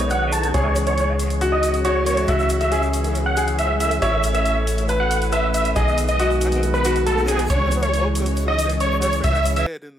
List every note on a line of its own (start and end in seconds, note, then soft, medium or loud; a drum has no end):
0.00 0.52 B1 medium
0.00 0.52 D#3 medium
0.00 3.98 G#3 medium
0.00 0.52 B3 medium
0.00 0.46 C#5 medium
0.10 0.25 F#5 medium
0.10 closed hi-hat medium
0.10 shaker soft
0.32 0.47 A5 medium
0.32 closed hi-hat medium
0.32 shaker medium
0.43 closed hi-hat medium
0.43 shaker soft
0.54 2.26 C#2 medium
0.54 5.72 E3 medium
0.54 5.72 C#4 medium
0.54 1.33 G#4 medium
0.54 0.76 C#5 loud
0.54 closed hi-hat medium
0.54 shaker soft
0.76 closed hi-hat medium
0.76 shaker medium
0.87 1.08 C#5 loud
0.87 closed hi-hat medium
0.87 shaker soft
0.98 closed hi-hat medium
0.98 shaker soft
1.19 closed hi-hat medium
1.19 shaker medium
1.30 closed hi-hat medium
1.30 shaker soft
1.41 1.83 F#4 medium
1.41 closed hi-hat medium
1.41 shaker soft
1.52 1.74 D#5 medium
1.63 closed hi-hat medium
1.63 shaker medium
1.74 closed hi-hat medium
1.74 shaker soft
1.85 2.26 F#4 medium
1.85 1.99 C#5 medium
1.85 closed hi-hat medium
1.85 shaker soft
2.06 2.21 C#5 medium
2.06 closed hi-hat medium
2.06 shaker medium
2.17 closed hi-hat medium
2.17 shaker soft
2.28 4.00 C#2 medium
2.28 2.70 F#4 medium
2.28 2.50 E5 loud
2.28 closed hi-hat medium
2.28 shaker soft
2.39 shaker soft
2.49 closed hi-hat medium
2.49 shaker medium
2.61 2.82 E5 medium
2.61 closed hi-hat medium
2.61 shaker soft
2.72 3.28 G#4 medium
2.72 closed hi-hat medium
2.72 shaker soft
2.82 shaker soft
2.93 closed hi-hat medium
2.93 shaker medium
3.04 closed hi-hat medium
3.04 shaker soft
3.15 closed hi-hat medium
3.15 shaker soft
3.26 3.48 F#5 medium
3.37 3.93 G#4 medium
3.37 closed hi-hat medium
3.37 shaker medium
3.47 closed hi-hat medium
3.47 shaker soft
3.59 3.73 E5 medium
3.59 closed hi-hat medium
3.59 shaker soft
3.80 3.95 E5 medium
3.80 closed hi-hat medium
3.80 shaker medium
3.91 closed hi-hat medium
3.91 shaker soft
4.02 5.74 A1 medium
4.02 5.74 A3 medium
4.02 4.80 C#5 medium
4.02 4.24 E5 loud
4.02 closed hi-hat medium
4.02 shaker soft
4.23 closed hi-hat medium
4.23 shaker medium
4.34 4.56 E5 medium
4.34 closed hi-hat medium
4.34 shaker soft
4.46 closed hi-hat medium
4.46 shaker soft
4.67 closed hi-hat medium
4.67 shaker medium
4.78 closed hi-hat medium
4.78 shaker soft
4.89 5.30 B4 medium
4.89 closed hi-hat medium
4.89 shaker soft
5.00 5.21 F#5 medium
5.11 closed hi-hat medium
5.11 shaker medium
5.22 closed hi-hat medium
5.22 shaker soft
5.32 5.74 B4 medium
5.32 5.47 E5 medium
5.32 closed hi-hat medium
5.32 shaker soft
5.54 5.69 E5 medium
5.54 closed hi-hat medium
5.54 shaker medium
5.65 closed hi-hat medium
5.65 shaker soft
5.76 7.48 B1 medium
5.76 7.48 D#3 medium
5.76 9.66 G#3 medium
5.76 7.48 B3 medium
5.76 6.17 G#4 medium
5.76 5.98 D#5 loud
5.76 closed hi-hat medium
5.76 shaker soft
5.88 shaker soft
5.98 closed hi-hat medium
5.98 shaker medium
6.08 6.30 D#5 medium
6.08 closed hi-hat medium
6.08 shaker soft
6.19 6.76 F#4 medium
6.19 closed hi-hat medium
6.19 shaker soft
6.30 shaker soft
6.41 closed hi-hat medium
6.41 shaker medium
6.52 closed hi-hat medium
6.52 shaker soft
6.63 closed hi-hat medium
6.63 shaker soft
6.74 6.95 B4 medium
6.74 shaker soft
6.84 7.41 F#4 medium
6.84 closed hi-hat medium
6.84 shaker medium
6.96 closed hi-hat medium
6.96 shaker soft
7.06 7.21 A4 medium
7.06 closed hi-hat medium
7.06 shaker soft
7.18 shaker soft
7.28 7.43 G#4 medium
7.28 closed hi-hat medium
7.28 shaker medium
7.39 closed hi-hat medium
7.39 shaker soft
7.50 9.22 C#2 medium
7.50 9.66 E3 medium
7.50 9.66 C#4 medium
7.50 7.71 C#5 loud
7.50 closed hi-hat medium
7.50 shaker soft
7.71 closed hi-hat medium
7.71 shaker medium
7.83 8.04 C#5 medium
7.83 closed hi-hat medium
7.83 shaker soft
7.94 closed hi-hat medium
7.94 shaker soft
8.15 closed hi-hat medium
8.15 shaker medium
8.26 closed hi-hat medium
8.26 shaker soft
8.37 closed hi-hat medium
8.37 shaker soft
8.48 8.69 D#5 medium
8.59 closed hi-hat medium
8.59 shaker medium
8.70 closed hi-hat medium
8.70 shaker soft
8.80 8.95 C#5 medium
8.80 closed hi-hat medium
8.80 shaker soft
9.02 9.17 C#5 medium
9.02 closed hi-hat medium
9.02 shaker medium
9.13 closed hi-hat medium
9.13 shaker soft
9.24 9.66 C#2 medium
9.24 9.46 E5 loud
9.24 closed hi-hat medium
9.24 shaker soft
9.35 shaker soft
9.45 closed hi-hat medium
9.45 shaker medium
9.56 9.66 E5 medium
9.56 closed hi-hat medium
9.56 shaker soft